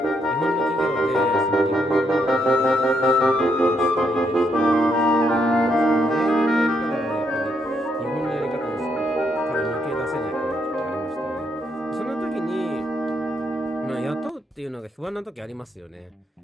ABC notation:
X:1
M:3/4
L:1/16
Q:1/4=157
K:Eb
V:1 name="Flute"
g2 b6 c'4 | b4 z4 c'3 d' | =e'6 f'2 e'2 d'2 | e'4 d'2 c'2 z4 |
d'2 c'2 b3 a g2 f2 | f4 e6 z2 | g2 b2 g'2 e'2 c'2 b2 | a2 g2 a6 z2 |
g2 b2 g'2 e'2 c'2 b2 | a2 g2 a6 z2 | e12- | e12 |]
V:2 name="Oboe"
B2 B2 B2 B2 B2 B2 | B2 B2 B2 B2 B2 B2 | B2 B2 B2 B2 B2 B2 | A2 A2 A2 A2 A2 A2 |
G4 G4 F4 | G4 G2 A2 B2 G2 | _d2 e2 d2 e2 d2 e2 | _c2 A2 c2 A2 c2 A2 |
B2 G2 B2 G2 B2 G2 | c2 e2 c2 e2 c2 e2 | G12- | G12 |]
V:3 name="Clarinet"
G2 G2 G2 G2 G2 G2 | G2 G2 G2 G2 G2 G2 | G2 G2 G2 G2 G2 G2 | F2 F2 F2 F2 F2 F2 |
E4 E4 D4 | E4 E6 z2 | e4 _d4 c4 | _c8 e4- |
e4 B8 | c4 e4 c2 z2 | E12- | E12 |]
V:4 name="French horn"
E2 E2 E2 E2 E2 E2 | E2 E2 E2 E2 E2 E2 | C2 C2 C2 C2 C2 C2 | C2 C2 C2 C2 C2 C2 |
B,4 B,4 B,4 | B,4 B,6 z2 | _D2 E2 D2 E2 D2 E2 | _C2 E2 C2 E2 C2 E2 |
G2 E2 G2 E2 G2 E2 | C2 E2 C2 E2 C2 E2 | B,12- | B,12 |]
V:5 name="Bassoon" clef=bass
E,,2 E,,2 E,,2 E,,2 E,,2 E,,2 | G,,2 G,,2 G,,2 G,,2 G,,2 G,,2 | C,2 C,2 C,2 C,2 C,2 C,2 | F,,2 F,,2 F,,2 F,,2 F,,2 F,,2 |
B,,8 B,,4 | E,8- E,2 z2 | E,,4 E,,4 E,,4 | E,,4 E,,4 E,,4 |
E,,4 E,,4 E,,4 | E,,4 E,,4 E,,4 | E,12- | E,12 |]